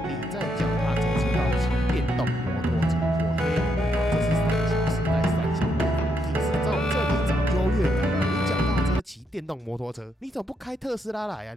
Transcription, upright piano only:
0.04 0.34 F#3 medium
0.04 0.34 F#4 medium
0.04 0.35 F#5 medium
0.42 0.57 A3 medium
0.42 0.57 A4 medium
0.42 0.57 D5 medium
0.60 0.91 A3 medium
0.60 0.91 A4 medium
0.60 0.91 D5 medium
0.97 1.27 A3 medium
0.97 1.27 A4 medium
0.97 1.28 F#5 medium
1.35 1.65 F#3 medium
1.35 1.65 F#4 medium
1.35 1.65 F#5 medium
1.71 2.02 B3 medium
1.71 2.02 B4 medium
1.71 2.02 C#5 medium
2.09 2.39 F#3 medium
2.09 2.39 F#4 medium
2.09 2.39 F#5 medium
2.46 2.76 B3 medium
2.46 2.77 B4 medium
2.46 2.77 C#5 medium
2.83 2.98 E3 medium
2.83 2.98 E4 medium
2.83 2.98 E5 medium
3.01 3.32 E3 medium
3.01 3.32 E4 medium
3.01 3.32 E5 medium
3.38 3.54 G#3 medium
3.38 3.54 G#4 medium
3.38 3.54 B4 medium
3.58 3.88 G#3 medium
3.58 3.88 G#4 medium
3.58 3.88 B4 medium
3.94 4.25 G#3 medium
3.94 4.25 G#4 medium
3.94 4.25 B4 medium
4.32 4.62 E3 medium
4.32 4.62 E4 medium
4.32 4.62 E5 medium
4.70 5.00 G3 medium
4.70 5.00 G4 medium
4.70 5.00 A4 medium
5.06 5.37 E3 medium
5.06 5.37 E4 loud
5.06 5.37 E5 medium
5.43 5.74 G3 medium
5.43 5.74 G4 medium
5.43 5.74 A4 medium
5.80 5.95 E3 medium
5.80 5.95 E4 medium
5.80 5.95 E5 medium
5.98 6.28 E3 medium
5.98 6.29 E4 medium
5.98 6.29 E5 medium
6.35 6.50 A3 medium
6.35 6.51 A4 medium
6.35 6.51 D5 medium
6.53 6.84 A3 medium
6.53 6.84 A4 medium
6.53 6.85 D5 medium
6.91 7.22 A3 medium
6.91 7.22 A4 medium
6.91 7.22 D5 medium
7.28 7.59 D3 medium
7.28 7.59 D4 medium
7.28 7.59 D5 medium
7.66 7.96 F#3 medium
7.66 7.97 F#4 medium
7.66 7.97 B4 medium
8.03 8.33 D3 medium
8.03 8.33 D4 medium
8.03 8.34 D5 medium
8.40 8.70 F#3 medium
8.40 8.70 F#4 medium
8.40 8.71 B4 medium
8.77 8.92 D3 medium
8.77 8.92 D4 medium
8.77 8.92 D5 medium
8.96 9.00 D3 medium
8.96 9.00 D4 medium
8.96 9.00 D5 medium

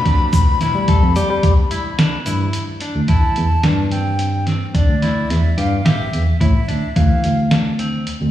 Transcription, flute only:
0.00 2.50 B5 loud
3.08 3.93 A5 medium
3.92 4.47 G5 medium
4.76 5.32 D5 medium
5.30 5.60 E5 medium
5.58 5.87 F5 medium
5.85 6.40 E5 medium
6.40 6.98 E5 medium
6.96 7.52 F5 medium

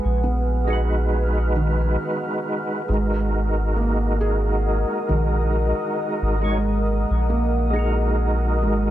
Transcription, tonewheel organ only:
0.65 2.82 G#3 medium
0.65 2.83 D#4 medium
0.70 2.85 F#4 medium
0.70 2.86 B4 medium
2.85 4.14 G#3 medium
2.85 4.16 D#4 medium
2.91 4.17 F#4 medium
2.91 4.19 A#4 medium
4.18 6.35 G#3 medium
4.18 6.36 D#4 medium
4.23 6.38 F#4 medium
4.23 6.39 A#4 medium
6.40 6.58 G#3 medium
6.40 6.59 D#4 medium
6.40 6.60 F#4 medium
6.45 6.60 C#5 loud
7.70 8.90 G#3 medium
7.70 8.90 D#4 medium
7.76 8.90 F#4 medium
7.76 8.90 A#4 medium

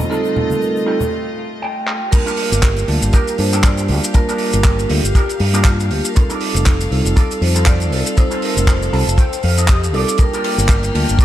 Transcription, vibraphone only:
0.10 0.56 A4 medium
0.55 0.61 A#4 medium
0.60 1.07 A4 medium
2.11 2.83 A#4 loud
3.13 3.39 A#4 loud
3.39 3.65 C5 loud
3.63 4.15 D5 loud
4.14 4.38 A#4 loud
4.39 4.64 A#4 loud
4.65 4.91 A#4 loud
4.90 5.62 G4 loud
5.66 5.91 F4 medium
5.91 6.08 G4 medium
6.09 6.15 A#4 medium
6.16 6.88 A4 medium
7.17 7.40 A4 loud
7.42 7.65 C5 loud
7.67 8.19 D5 loud
8.17 8.43 C5 loud
8.43 8.66 A#4 loud
8.69 8.92 C5 loud
8.93 9.65 C5 loud
9.69 9.92 G4 medium
9.94 10.17 A4 medium
10.19 10.91 A#4 medium
11.21 11.25 A#4 loud

